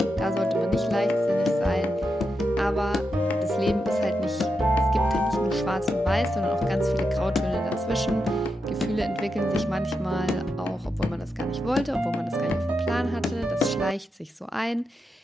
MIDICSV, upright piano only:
0, 0, Header, 1, 2, 480
1, 0, Start_track
1, 0, Tempo, 367872
1, 1435, Time_signature, 4, 2, 24, 8
1, 18148, End_track
2, 0, Start_track
2, 0, Title_t, "Upright piano"
2, 0, Program_c, 0, 0
2, 0, Note_on_c, 0, 55, 62
2, 0, Note_on_c, 0, 67, 69
2, 0, Note_on_c, 0, 70, 65
2, 153, Note_off_c, 0, 55, 0
2, 153, Note_off_c, 0, 67, 0
2, 155, Note_off_c, 0, 70, 0
2, 234, Note_on_c, 0, 52, 70
2, 237, Note_on_c, 0, 64, 79
2, 239, Note_on_c, 0, 76, 84
2, 628, Note_off_c, 0, 52, 0
2, 630, Note_off_c, 0, 64, 0
2, 631, Note_off_c, 0, 76, 0
2, 711, Note_on_c, 0, 55, 81
2, 717, Note_on_c, 0, 67, 73
2, 719, Note_on_c, 0, 70, 75
2, 1106, Note_off_c, 0, 55, 0
2, 1110, Note_off_c, 0, 67, 0
2, 1111, Note_off_c, 0, 70, 0
2, 1199, Note_on_c, 0, 53, 80
2, 1199, Note_on_c, 0, 65, 76
2, 1206, Note_on_c, 0, 68, 64
2, 1591, Note_off_c, 0, 53, 0
2, 1591, Note_off_c, 0, 65, 0
2, 1595, Note_off_c, 0, 68, 0
2, 1684, Note_on_c, 0, 50, 71
2, 1687, Note_on_c, 0, 74, 75
2, 1688, Note_on_c, 0, 62, 69
2, 2074, Note_off_c, 0, 50, 0
2, 2076, Note_off_c, 0, 74, 0
2, 2077, Note_off_c, 0, 62, 0
2, 2154, Note_on_c, 0, 53, 69
2, 2161, Note_on_c, 0, 65, 61
2, 2163, Note_on_c, 0, 68, 65
2, 2549, Note_off_c, 0, 53, 0
2, 2553, Note_off_c, 0, 65, 0
2, 2554, Note_off_c, 0, 68, 0
2, 2634, Note_on_c, 0, 53, 78
2, 2638, Note_on_c, 0, 65, 73
2, 2643, Note_on_c, 0, 68, 70
2, 3029, Note_off_c, 0, 53, 0
2, 3031, Note_off_c, 0, 65, 0
2, 3034, Note_off_c, 0, 68, 0
2, 3116, Note_on_c, 0, 55, 73
2, 3121, Note_on_c, 0, 70, 70
2, 3123, Note_on_c, 0, 67, 66
2, 3313, Note_off_c, 0, 55, 0
2, 3316, Note_off_c, 0, 70, 0
2, 3317, Note_off_c, 0, 67, 0
2, 3354, Note_on_c, 0, 51, 65
2, 3358, Note_on_c, 0, 63, 73
2, 3363, Note_on_c, 0, 75, 68
2, 3552, Note_off_c, 0, 51, 0
2, 3554, Note_off_c, 0, 63, 0
2, 3557, Note_off_c, 0, 75, 0
2, 3597, Note_on_c, 0, 55, 69
2, 3599, Note_on_c, 0, 67, 65
2, 3603, Note_on_c, 0, 70, 61
2, 3991, Note_off_c, 0, 55, 0
2, 3992, Note_off_c, 0, 67, 0
2, 3994, Note_off_c, 0, 70, 0
2, 4084, Note_on_c, 0, 51, 77
2, 4087, Note_on_c, 0, 63, 83
2, 4088, Note_on_c, 0, 75, 73
2, 4475, Note_off_c, 0, 51, 0
2, 4477, Note_off_c, 0, 63, 0
2, 4477, Note_off_c, 0, 75, 0
2, 4557, Note_on_c, 0, 55, 80
2, 4561, Note_on_c, 0, 67, 73
2, 4563, Note_on_c, 0, 70, 78
2, 4951, Note_off_c, 0, 55, 0
2, 4953, Note_off_c, 0, 67, 0
2, 4954, Note_off_c, 0, 70, 0
2, 5039, Note_on_c, 0, 57, 68
2, 5041, Note_on_c, 0, 69, 70
2, 5043, Note_on_c, 0, 72, 77
2, 5432, Note_off_c, 0, 57, 0
2, 5433, Note_off_c, 0, 69, 0
2, 5434, Note_off_c, 0, 72, 0
2, 5512, Note_on_c, 0, 51, 75
2, 5512, Note_on_c, 0, 63, 75
2, 5517, Note_on_c, 0, 75, 74
2, 5908, Note_off_c, 0, 51, 0
2, 5908, Note_off_c, 0, 63, 0
2, 5911, Note_off_c, 0, 75, 0
2, 6001, Note_on_c, 0, 57, 77
2, 6005, Note_on_c, 0, 69, 74
2, 6009, Note_on_c, 0, 72, 74
2, 6393, Note_off_c, 0, 57, 0
2, 6395, Note_off_c, 0, 69, 0
2, 6398, Note_off_c, 0, 72, 0
2, 6478, Note_on_c, 0, 57, 78
2, 6481, Note_on_c, 0, 72, 72
2, 6484, Note_on_c, 0, 67, 76
2, 6871, Note_off_c, 0, 57, 0
2, 6873, Note_off_c, 0, 72, 0
2, 6875, Note_off_c, 0, 67, 0
2, 6960, Note_on_c, 0, 53, 71
2, 6963, Note_on_c, 0, 65, 75
2, 6968, Note_on_c, 0, 68, 71
2, 7156, Note_off_c, 0, 53, 0
2, 7157, Note_off_c, 0, 65, 0
2, 7161, Note_off_c, 0, 68, 0
2, 7183, Note_on_c, 0, 50, 70
2, 7191, Note_on_c, 0, 62, 69
2, 7197, Note_on_c, 0, 74, 72
2, 7386, Note_off_c, 0, 50, 0
2, 7390, Note_off_c, 0, 62, 0
2, 7394, Note_off_c, 0, 74, 0
2, 7430, Note_on_c, 0, 53, 63
2, 7433, Note_on_c, 0, 68, 58
2, 7434, Note_on_c, 0, 65, 60
2, 7826, Note_off_c, 0, 53, 0
2, 7829, Note_off_c, 0, 65, 0
2, 7829, Note_off_c, 0, 68, 0
2, 7910, Note_on_c, 0, 50, 80
2, 7915, Note_on_c, 0, 62, 77
2, 7915, Note_on_c, 0, 74, 84
2, 8306, Note_off_c, 0, 50, 0
2, 8309, Note_off_c, 0, 62, 0
2, 8309, Note_off_c, 0, 74, 0
2, 8386, Note_on_c, 0, 53, 73
2, 8386, Note_on_c, 0, 65, 78
2, 8390, Note_on_c, 0, 68, 75
2, 8784, Note_off_c, 0, 53, 0
2, 8784, Note_off_c, 0, 65, 0
2, 8787, Note_off_c, 0, 68, 0
2, 8874, Note_on_c, 0, 55, 77
2, 8877, Note_on_c, 0, 67, 65
2, 8878, Note_on_c, 0, 70, 70
2, 9269, Note_off_c, 0, 55, 0
2, 9270, Note_off_c, 0, 67, 0
2, 9271, Note_off_c, 0, 70, 0
2, 9350, Note_on_c, 0, 51, 70
2, 9355, Note_on_c, 0, 63, 68
2, 9355, Note_on_c, 0, 75, 80
2, 9746, Note_off_c, 0, 51, 0
2, 9749, Note_off_c, 0, 63, 0
2, 9749, Note_off_c, 0, 75, 0
2, 9828, Note_on_c, 0, 57, 69
2, 9837, Note_on_c, 0, 69, 68
2, 9838, Note_on_c, 0, 72, 70
2, 10225, Note_off_c, 0, 57, 0
2, 10230, Note_off_c, 0, 69, 0
2, 10231, Note_off_c, 0, 72, 0
2, 10301, Note_on_c, 0, 57, 74
2, 10306, Note_on_c, 0, 69, 76
2, 10313, Note_on_c, 0, 72, 80
2, 10701, Note_off_c, 0, 57, 0
2, 10704, Note_off_c, 0, 69, 0
2, 10708, Note_off_c, 0, 72, 0
2, 10782, Note_on_c, 0, 53, 66
2, 10785, Note_on_c, 0, 65, 73
2, 10791, Note_on_c, 0, 68, 72
2, 10985, Note_off_c, 0, 53, 0
2, 10987, Note_off_c, 0, 65, 0
2, 10990, Note_off_c, 0, 68, 0
2, 11259, Note_on_c, 0, 50, 47
2, 11269, Note_on_c, 0, 56, 43
2, 11278, Note_on_c, 0, 60, 55
2, 11757, Note_on_c, 0, 77, 73
2, 12203, Note_off_c, 0, 77, 0
2, 12211, Note_off_c, 0, 50, 0
2, 12215, Note_off_c, 0, 56, 0
2, 12220, Note_off_c, 0, 60, 0
2, 12231, Note_on_c, 0, 50, 47
2, 12234, Note_on_c, 0, 56, 48
2, 12237, Note_on_c, 0, 74, 80
2, 12240, Note_on_c, 0, 60, 57
2, 12449, Note_off_c, 0, 50, 0
2, 12451, Note_off_c, 0, 56, 0
2, 12454, Note_off_c, 0, 60, 0
2, 12683, Note_off_c, 0, 74, 0
2, 12716, Note_on_c, 0, 75, 75
2, 13162, Note_off_c, 0, 75, 0
2, 13181, Note_on_c, 0, 53, 50
2, 13192, Note_on_c, 0, 55, 47
2, 13197, Note_on_c, 0, 61, 55
2, 13871, Note_off_c, 0, 53, 0
2, 13877, Note_off_c, 0, 55, 0
2, 13880, Note_off_c, 0, 61, 0
2, 14863, Note_on_c, 0, 50, 55
2, 14871, Note_on_c, 0, 56, 44
2, 14876, Note_on_c, 0, 60, 53
2, 15187, Note_off_c, 0, 50, 0
2, 15192, Note_off_c, 0, 56, 0
2, 15194, Note_off_c, 0, 60, 0
2, 15592, Note_on_c, 0, 77, 88
2, 16039, Note_off_c, 0, 77, 0
2, 16078, Note_on_c, 0, 50, 50
2, 16081, Note_on_c, 0, 56, 42
2, 16085, Note_on_c, 0, 60, 56
2, 16087, Note_on_c, 0, 74, 88
2, 16291, Note_off_c, 0, 50, 0
2, 16293, Note_off_c, 0, 56, 0
2, 16295, Note_off_c, 0, 60, 0
2, 16526, Note_off_c, 0, 74, 0
2, 16559, Note_on_c, 0, 75, 90
2, 16790, Note_on_c, 0, 55, 52
2, 16803, Note_on_c, 0, 56, 44
2, 16810, Note_on_c, 0, 63, 53
2, 17002, Note_off_c, 0, 75, 0
2, 17474, Note_off_c, 0, 55, 0
2, 17481, Note_off_c, 0, 56, 0
2, 17485, Note_off_c, 0, 63, 0
2, 17520, Note_on_c, 0, 74, 85
2, 17748, Note_off_c, 0, 74, 0
2, 17754, Note_on_c, 0, 50, 48
2, 17760, Note_on_c, 0, 56, 52
2, 17763, Note_on_c, 0, 72, 80
2, 17767, Note_on_c, 0, 60, 55
2, 17989, Note_off_c, 0, 72, 0
2, 18003, Note_on_c, 0, 74, 88
2, 18148, Note_off_c, 0, 50, 0
2, 18148, Note_off_c, 0, 56, 0
2, 18148, Note_off_c, 0, 60, 0
2, 18148, Note_off_c, 0, 74, 0
2, 18148, End_track
0, 0, End_of_file